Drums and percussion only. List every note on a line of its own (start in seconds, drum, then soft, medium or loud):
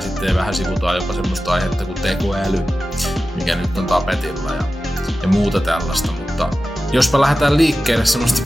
0.04 closed hi-hat medium
0.04 open hi-hat loud
0.16 closed hi-hat medium
0.28 kick loud
0.28 snare loud
0.28 closed hi-hat medium
0.40 snare medium
0.40 closed hi-hat soft
0.52 closed hi-hat medium
0.52 open hi-hat medium
0.64 snare medium
0.64 closed hi-hat medium
0.76 kick loud
0.76 closed hi-hat medium
0.88 snare soft
0.88 closed hi-hat soft
1.00 closed hi-hat medium
1.00 open hi-hat loud
1.12 closed hi-hat medium
1.24 kick loud
1.24 snare loud
1.24 closed hi-hat medium
1.36 closed hi-hat soft
1.48 closed hi-hat medium
1.48 open hi-hat medium
1.60 snare soft
1.60 closed hi-hat medium
1.72 kick loud
1.72 closed hi-hat medium
1.84 closed hi-hat soft
1.96 closed hi-hat medium
1.96 open hi-hat loud
2.08 snare soft
2.08 closed hi-hat medium
2.20 kick loud
2.20 snare loud
2.20 closed hi-hat medium
2.32 closed hi-hat soft
2.44 closed hi-hat medium
2.44 open hi-hat medium
2.56 closed hi-hat medium
2.68 kick loud
2.68 closed hi-hat medium
2.80 snare soft
2.80 closed hi-hat soft
2.92 closed hi-hat medium
2.92 open hi-hat loud
3.04 closed hi-hat soft
3.04 closed hi-hat medium
3.16 kick loud
3.16 snare loud
3.16 closed hi-hat medium
3.28 snare medium
3.28 closed hi-hat soft
3.40 closed hi-hat medium
3.40 open hi-hat loud
3.52 snare soft
3.52 closed hi-hat medium
3.64 kick loud
3.64 closed hi-hat medium
3.64 open hi-hat medium
3.76 closed hi-hat soft
3.88 closed hi-hat medium
3.88 open hi-hat loud
4.00 closed hi-hat medium
4.12 kick loud
4.12 snare loud
4.12 closed hi-hat medium
4.24 snare medium
4.24 closed hi-hat soft
4.36 closed hi-hat medium
4.36 open hi-hat medium
4.48 snare medium
4.48 closed hi-hat medium
4.60 kick loud
4.60 closed hi-hat medium
4.72 snare soft
4.72 closed hi-hat soft
4.84 closed hi-hat medium
4.84 open hi-hat loud
4.96 closed hi-hat medium
5.08 kick loud
5.08 snare loud
5.08 closed hi-hat medium
5.20 closed hi-hat soft
5.32 closed hi-hat medium
5.32 open hi-hat loud
5.44 snare soft
5.44 closed hi-hat medium
5.56 kick loud
5.56 closed hi-hat medium
5.68 closed hi-hat soft
5.80 closed hi-hat medium
5.80 open hi-hat loud
5.92 snare soft
5.92 closed hi-hat medium
6.04 kick loud
6.04 snare loud
6.04 closed hi-hat medium
6.16 closed hi-hat soft
6.28 closed hi-hat medium
6.28 open hi-hat medium
6.40 closed hi-hat medium
6.52 kick loud
6.52 closed hi-hat medium
6.52 maracas medium
6.64 snare soft
6.64 closed hi-hat soft
6.64 maracas soft
6.76 closed hi-hat medium
6.76 open hi-hat loud
6.76 maracas medium
6.88 closed hi-hat medium
6.88 closed hi-hat soft
6.88 maracas soft
7.00 kick loud
7.00 snare loud
7.00 closed hi-hat medium
7.00 maracas medium
7.12 snare medium
7.12 closed hi-hat soft
7.12 maracas soft
7.24 closed hi-hat medium
7.24 open hi-hat medium
7.24 maracas medium
7.36 snare soft
7.36 closed hi-hat medium
7.36 maracas soft
7.48 kick loud
7.48 closed hi-hat medium
7.48 open hi-hat medium
7.48 maracas medium
7.60 closed hi-hat soft
7.60 maracas soft
7.71 closed hi-hat medium
7.71 open hi-hat loud
7.71 maracas loud
7.84 closed hi-hat medium
7.84 maracas soft
7.96 kick loud
7.96 snare loud
7.96 closed hi-hat medium
7.96 maracas medium
8.08 snare medium
8.08 closed hi-hat soft
8.08 maracas soft
8.20 closed hi-hat medium
8.20 open hi-hat medium
8.20 maracas medium
8.32 snare medium
8.32 closed hi-hat medium
8.32 maracas soft